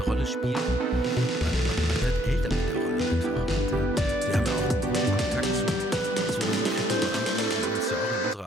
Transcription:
0.00 1.49 B4 loud
0.07 0.24 B1 loud
0.07 0.45 B3 medium
0.07 0.45 C4 medium
0.07 0.45 D#4 medium
0.07 0.45 A4 medium
0.43 0.52 B2 loud
0.55 0.75 B3 medium
0.55 0.75 C4 medium
0.55 0.75 D#4 medium
0.55 0.75 A4 medium
0.55 snare medium
0.55 clap loud
0.68 0.76 B1 medium
0.80 1.56 B3 medium
0.80 1.56 C4 medium
0.80 1.56 D#4 medium
0.80 1.56 A4 loud
0.92 1.01 B1 medium
1.04 1.09 B2 soft
1.04 snare medium
1.11 snare soft
1.17 1.25 B2 loud
1.17 snare medium
1.23 snare medium
1.29 snare medium
1.35 snare medium
1.41 1.49 D#2 medium
1.41 snare medium
1.47 snare medium
1.53 1.70 B1 medium
1.53 1.99 A4 medium
1.53 snare medium
1.59 snare medium
1.65 snare medium
1.71 snare medium
1.77 1.94 D#2 medium
1.77 snare medium
1.84 snare medium
1.90 snare loud
1.96 snare medium
2.02 2.19 E1 loud
2.02 5.88 D3 medium
2.02 7.83 G3 medium
2.02 3.95 B3 medium
2.02 7.83 D4 medium
2.02 3.95 E4 medium
2.02 2.47 B4 medium
2.02 snare soft
2.02 riser medium
2.26 2.43 E1 medium
2.50 2.68 E1 medium
2.50 2.70 B3 medium
2.50 2.70 D4 medium
2.50 2.70 E4 medium
2.50 2.70 G4 medium
2.50 3.01 A4 medium
2.50 snare medium
2.75 3.13 B3 medium
2.75 3.13 D4 medium
2.75 3.13 E4 medium
2.75 3.13 G4 medium
2.99 3.04 E2 soft
2.99 3.47 B4 medium
2.99 snare medium
3.12 3.20 E2 loud
3.24 3.62 B3 medium
3.24 3.62 D4 medium
3.24 3.62 E4 medium
3.24 3.62 G4 medium
3.36 3.44 E1 medium
3.48 3.65 G1 medium
3.48 3.94 B4 medium
3.48 snare medium
3.72 3.90 F#1 medium
3.72 3.97 B3 medium
3.72 3.97 D4 medium
3.72 3.97 E4 medium
3.72 3.97 G4 medium
3.97 4.14 G1 loud
3.97 5.90 B3 medium
3.97 4.47 D5 loud
3.97 5.90 F#5 medium
3.97 kick loud
3.97 snare medium
3.97 closed hi-hat medium
4.09 closed hi-hat medium
4.21 closed hi-hat medium
4.33 4.42 G2 loud
4.33 4.43 B3 medium
4.33 4.43 D4 medium
4.33 4.43 F#4 medium
4.33 4.43 G4 medium
4.33 kick medium
4.33 closed hi-hat medium
4.46 4.74 B3 medium
4.46 4.74 D4 medium
4.46 4.74 F#4 medium
4.46 4.75 G4 medium
4.46 4.80 B4 medium
4.46 snare medium
4.46 closed hi-hat medium
4.58 4.66 G1 medium
4.58 closed hi-hat medium
4.70 kick medium
4.70 closed hi-hat medium
4.82 4.91 G1 medium
4.82 5.58 B3 medium
4.82 5.58 D4 medium
4.82 5.59 F#4 medium
4.82 5.59 G4 medium
4.82 closed hi-hat medium
4.95 5.00 G2 soft
4.95 5.45 D5 loud
4.95 snare medium
4.95 closed hi-hat medium
5.07 5.15 G2 medium
5.07 closed hi-hat medium
5.19 kick medium
5.19 snare medium
5.19 closed hi-hat medium
5.31 5.40 D2 medium
5.31 closed hi-hat medium
5.43 5.60 B1 loud
5.43 5.92 G4 medium
5.43 snare medium
5.43 closed hi-hat medium
5.55 closed hi-hat soft
5.68 5.85 G#1 medium
5.68 kick medium
5.68 snare medium
5.68 closed hi-hat medium
5.80 closed hi-hat medium
5.92 6.09 A1 loud
5.92 8.34 C3 medium
5.92 8.34 A3 medium
5.92 7.85 E4 medium
5.92 6.43 B4 loud
5.92 kick loud
5.92 snare medium
5.92 closed hi-hat loud
6.04 closed hi-hat medium
6.17 6.33 A1 loud
6.17 snare medium
6.17 closed hi-hat medium
6.29 kick medium
6.29 closed hi-hat medium
6.41 6.58 A1 medium
6.41 6.60 C4 medium
6.41 6.60 E4 medium
6.41 6.60 G4 medium
6.41 6.91 A4 loud
6.41 6.60 A4 medium
6.41 snare loud
6.41 closed hi-hat medium
6.53 snare loud
6.53 closed hi-hat soft
6.65 7.03 C4 medium
6.65 7.03 E4 medium
6.65 7.03 G4 medium
6.65 7.03 A4 medium
6.65 snare loud
6.65 closed hi-hat medium
6.77 snare loud
6.77 closed hi-hat medium
6.90 6.95 A2 soft
6.90 7.38 C5 loud
6.90 snare loud
6.90 closed hi-hat medium
7.02 7.10 A2 medium
7.02 snare loud
7.02 closed hi-hat soft
7.14 7.52 C4 medium
7.14 7.52 E4 medium
7.14 7.52 G4 medium
7.14 7.52 A4 medium
7.14 kick medium
7.14 snare loud
7.14 closed hi-hat medium
7.26 7.35 B1 medium
7.26 snare loud
7.26 closed hi-hat medium
7.38 7.55 C2 loud
7.38 7.89 A4 loud
7.38 snare loud
7.38 closed hi-hat medium
7.50 snare loud
7.50 closed hi-hat medium
7.63 7.80 A#1 medium
7.63 7.87 C4 medium
7.63 7.87 E4 medium
7.63 7.87 G4 medium
7.63 7.87 B4 medium
7.63 closed hi-hat medium
7.75 closed hi-hat medium
7.87 8.34 B2 medium
7.87 8.34 D#4 medium
7.87 8.34 F#4 loud
7.87 8.34 C5 loud
8.24 8.33 C4 medium
8.24 8.33 D#4 medium
8.24 8.33 A4 medium
8.24 8.34 B4 loud

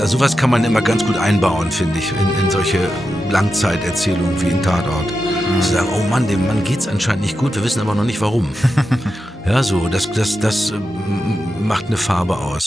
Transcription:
0.00 0.16 D#2 medium
0.00 0.17 D#2 medium
0.00 0.45 D#3 medium
0.00 0.09 D#3 medium
0.00 0.15 G3 medium
0.00 0.45 G3 soft
0.00 0.21 A#3 medium
0.00 0.45 A#3 soft
0.00 0.20 D#4 medium
0.00 0.22 D#4 soft
0.00 0.19 D#4 soft
0.00 0.20 G4 medium
0.00 0.17 A#4 soft
0.00 2.71 D#5 soft
0.10 0.18 D#3 medium
0.19 0.26 D#3 medium
0.23 0.34 D#3 loud
0.23 0.93 D#4 soft
0.42 1.09 G#1 medium
0.42 1.10 G#1 medium
0.42 2.68 G#2 medium
0.42 0.78 C4 medium
0.42 1.52 F4 loud
0.42 1.52 F5 medium
0.42 1.53 F5 medium
0.69 1.70 G#3 medium
0.80 1.94 G#3 medium
0.94 1.43 D#4 soft
1.18 1.85 G#1 medium
1.18 1.86 G#1 medium
1.18 2.18 C4 medium
1.45 2.71 D#4 soft
1.57 1.95 D#4 medium
1.57 1.94 D#5 medium
1.71 2.92 G#3 soft
1.94 2.60 G#1 medium
1.94 2.68 D#3 medium
1.94 2.44 D#3 soft
1.94 2.69 G4 loud
1.94 2.68 G5 medium
1.94 2.67 G5 medium
2.19 2.71 C4 soft
2.45 2.71 D#3 soft
2.68 3.31 G#1 medium
2.68 3.32 G#1 medium
2.68 4.83 G#2 medium
2.68 3.40 F3 medium
2.68 2.86 F4 medium
2.68 2.86 F5 medium
2.68 2.87 F5 medium
2.87 3.04 D#4 medium
2.87 3.04 D#5 medium
2.87 3.05 D#5 medium
2.93 3.87 G#3 soft
3.04 3.22 C#4 medium
3.04 3.21 C#5 medium
3.04 3.22 C#5 medium
3.16 3.63 F4 soft
3.21 3.40 F4 medium
3.21 3.39 F5 medium
3.38 4.02 G#1 medium
3.38 4.11 G#3 medium
3.38 4.35 C#4 medium
3.38 4.09 D#4 medium
3.38 4.09 D#5 medium
3.38 4.10 D#5 medium
3.64 4.86 F4 medium
3.88 5.06 G#3 soft
4.09 4.73 G#1 medium
4.09 4.74 G#1 medium
4.09 5.50 F3 medium
4.09 4.58 F3 soft
4.09 4.82 C#4 medium
4.09 4.81 C#5 medium
4.09 4.82 C#5 medium
4.36 4.86 C#4 medium
4.59 4.85 F3 medium
4.80 5.48 G#1 medium
4.80 5.49 G#1 medium
4.80 5.88 F4 loud
4.80 5.87 F5 medium
4.80 5.86 F5 medium
4.84 6.29 G#2 medium
5.08 6.00 G#3 soft
5.30 5.76 D#4 soft
5.52 6.24 C2 medium
5.52 5.87 C3 medium
5.52 6.50 C4 medium
5.78 6.29 D#4 soft
5.86 6.25 D#3 medium
5.86 6.26 D#4 medium
5.86 6.24 D#5 medium
5.86 6.26 D#5 medium
6.01 8.60 G#3 soft
6.25 7.01 C#2 medium
6.25 7.00 C#2 medium
6.25 7.04 C#3 medium
6.25 7.01 F3 medium
6.25 6.63 C#4 medium
6.25 6.63 C#5 medium
6.25 6.62 C#5 medium
6.51 6.76 C4 soft
6.62 6.82 C4 medium
6.62 6.81 C5 medium
6.62 6.82 C5 medium
6.77 7.27 C4 soft
6.77 7.05 F4 soft
6.77 7.00 A#4 medium
6.81 7.01 A#3 medium
6.81 7.01 A#4 medium
7.00 8.55 D#2 medium
7.00 8.54 D#2 medium
7.00 7.71 D#3 medium
7.00 8.14 D#3 medium
7.00 8.56 D#3 medium
7.00 8.57 C4 medium
7.00 8.56 C5 medium
7.00 8.57 C5 medium
7.28 8.30 C4 soft
7.55 8.04 G#4 soft
7.79 8.15 G#3 medium
7.79 9.09 D#4 soft
8.05 8.60 G#4 soft
8.18 8.56 D#3 medium
8.31 8.60 C4 soft
8.55 9.12 D#2 soft
8.55 9.37 D#3 soft
8.55 8.95 G3 medium
8.84 9.08 A#3 soft
8.94 9.33 F3 soft
9.10 9.38 A#3 soft
9.10 9.84 D#4 soft
9.33 12.60 G#1 soft
9.33 12.60 G#1 medium
9.33 11.54 G#2 soft
9.33 10.04 C4 medium
9.33 10.41 F4 medium
9.33 10.41 F5 medium
9.60 10.58 G#3 soft
9.85 10.34 D#4 soft
10.09 10.81 G#3 medium
10.09 11.06 C4 soft
10.35 11.57 D#4 soft
10.45 10.81 D#4 medium
10.45 10.81 D#5 medium
10.45 10.81 D#5 soft
10.59 11.78 G#3 soft
10.81 11.29 D#3 soft
10.81 11.17 F3 soft
10.81 11.53 G4 medium
10.81 11.53 G5 medium
10.81 11.54 G5 medium
11.07 11.57 C4 soft
11.17 11.53 D#3 soft
11.30 11.57 D#3 soft
11.54 12.60 G#2 soft
11.54 12.27 F3 medium
11.54 12.29 F4 medium
11.54 12.28 F5 medium
11.54 12.27 F5 medium
11.79 12.60 G#3 soft
12.04 12.51 G#4 soft
12.27 12.60 G#3 medium
12.27 12.60 C#4 soft
12.27 12.60 D#4 medium
12.27 12.60 D#5 medium
12.31 12.60 D#5 medium
12.52 12.60 G#4 soft

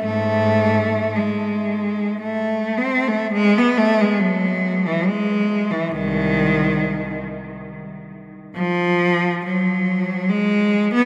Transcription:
0.03 1.11 G#2 medium
0.03 1.13 A3 loud
1.15 2.20 G#3 medium
2.21 2.76 A3 medium
2.78 3.09 C4 medium
3.08 3.34 A3 medium
3.33 3.56 G#3 loud
3.58 3.80 B3 medium
3.77 4.00 A3 loud
4.01 4.22 G#3 medium
4.19 4.85 F#3 medium
4.87 5.08 E3 medium
5.06 5.70 G#3 medium
5.70 5.92 E3 medium
5.91 7.18 C2 medium
5.91 7.22 D#3 medium
8.56 9.41 F3 loud
9.45 10.29 F#3 medium
10.29 10.91 G#3 medium
10.94 11.05 B3 loud

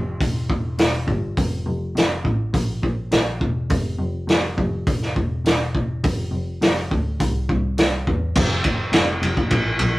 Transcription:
0.21 0.39 E1 medium
0.21 kick loud
0.21 open hi-hat soft
0.50 0.68 E1 medium
0.50 kick medium
0.79 0.97 E1 medium
0.79 snare loud
0.79 open hi-hat medium
1.08 1.26 G1 medium
1.08 kick medium
1.37 1.56 F1 loud
1.37 kick loud
1.37 open hi-hat medium
1.66 1.85 F1 medium
1.96 2.14 F1 medium
1.96 snare loud
1.96 open hi-hat soft
2.25 2.43 A1 medium
2.25 kick medium
2.54 2.72 A#1 medium
2.54 kick loud
2.54 open hi-hat soft
2.83 3.01 A#1 medium
2.83 kick medium
3.12 3.30 A#1 medium
3.12 snare loud
3.12 open hi-hat medium
3.41 3.59 E1 medium
3.41 kick medium
3.70 3.89 F1 medium
3.70 kick loud
3.70 open hi-hat soft
3.99 4.17 F1 medium
4.28 4.46 F1 medium
4.28 snare loud
4.28 open hi-hat soft
4.58 4.76 F1 medium
4.58 kick medium
4.87 5.06 E1 medium
4.87 kick loud
4.87 open hi-hat soft
5.02 snare soft
5.16 5.35 E1 medium
5.16 kick medium
5.45 5.63 E1 medium
5.45 snare loud
5.45 open hi-hat soft
5.75 5.93 E1 medium
5.75 kick medium
6.04 6.22 F1 loud
6.04 kick loud
6.04 open hi-hat medium
6.32 6.50 F1 medium
6.62 6.80 F1 medium
6.62 snare loud
6.62 open hi-hat soft
6.91 7.09 D2 medium
6.91 kick medium
7.20 7.38 C2 medium
7.20 kick medium
7.20 open hi-hat medium
7.49 7.67 C2 medium
7.49 kick medium
7.78 7.96 C2 medium
7.78 snare loud
7.78 open hi-hat medium
8.07 8.25 E2 medium
8.07 kick medium
8.35 8.79 F1 loud
8.35 kick loud
8.35 crash loud
8.64 kick medium
8.64 ride medium
8.93 9.14 F1 medium
8.93 snare loud
8.93 ride loud
9.22 9.44 F1 medium
9.22 ride medium
9.37 kick medium
9.51 9.72 A#1 medium
9.51 kick medium
9.51 ride loud
9.79 9.98 A#1 loud
9.79 ride medium

